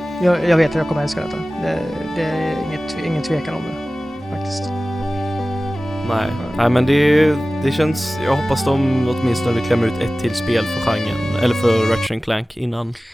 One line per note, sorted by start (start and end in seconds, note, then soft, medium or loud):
0.00 4.20 D2 soft
0.00 0.35 D4 medium
0.00 0.36 D4 soft
0.00 0.36 A5 soft
0.34 1.12 E4 soft
0.34 0.76 F#4 soft
0.34 0.74 F#5 soft
0.72 1.13 D4 soft
0.72 1.11 A5 soft
1.11 1.51 F#4 medium
1.11 1.54 F#4 soft
1.11 1.52 F#5 soft
1.51 1.91 D4 soft
1.51 1.75 G4 soft
1.51 1.89 A5 soft
1.74 1.94 B4 soft
1.90 2.33 D4 soft
1.90 2.32 A4 medium
1.90 2.30 D5 soft
2.29 2.72 C4 soft
2.29 2.68 G4 medium
2.29 2.69 C5 soft
2.67 3.10 D4 soft
2.67 4.21 F#4 medium
2.67 3.08 D5 soft
3.06 3.47 C4 soft
3.06 3.44 C5 soft
3.45 3.87 D5 soft
3.49 3.89 D4 soft
3.85 4.25 C4 soft
3.85 4.23 C5 soft
4.24 6.48 G2 soft
4.24 4.66 D4 soft
4.24 5.78 G4 medium
4.24 4.63 D5 soft
4.62 5.04 B3 soft
4.62 5.03 B4 soft
5.01 5.41 D4 soft
5.01 5.40 D5 soft
5.39 5.76 B3 soft
5.39 5.75 B4 soft
5.76 6.17 D4 soft
5.76 6.54 E4 medium
5.76 6.16 D5 soft
6.14 6.52 B3 soft
6.14 6.50 B4 soft
6.50 11.01 F#2 soft
6.50 6.93 F#3 soft
6.50 8.03 D4 medium
6.50 6.91 D5 soft
6.89 7.30 A3 soft
6.89 7.28 F#5 soft
7.26 7.69 F#3 soft
7.26 7.67 D5 soft
7.66 8.02 A3 soft
7.66 8.01 F#5 soft
8.02 8.41 F#3 soft
8.02 8.60 A4 medium
8.02 8.39 D5 soft
8.38 8.74 A3 soft
8.38 8.72 F#5 soft
8.58 8.77 G4 medium
8.73 9.13 D4 soft
8.73 10.29 F#4 medium
8.73 9.11 D5 soft
9.10 9.50 C4 soft
9.10 9.50 C5 soft
9.48 9.91 D4 soft
9.48 9.90 D5 soft
9.89 10.29 C4 soft
9.89 10.30 C5 soft
10.30 10.68 D4 soft
10.30 11.06 D5 medium
10.30 10.69 D5 soft
10.67 11.03 C4 soft
10.67 11.05 C5 soft
11.03 12.07 G2 medium
11.03 11.43 D4 soft
11.03 12.07 C#5 medium
11.03 11.43 D5 soft
11.41 11.81 B3 soft
11.41 11.80 B4 soft
11.79 12.07 D4 soft
11.79 12.07 D5 soft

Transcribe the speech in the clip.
jag, jag, vet att jag kommer älska detta. Det, det är inget, ingen tvekan om det. Faktiskt. Nej, nej men det, det känns, jag hoppas de åtminstone klämmer ut ett till spel för genren, eller för Ratchet Clank innan.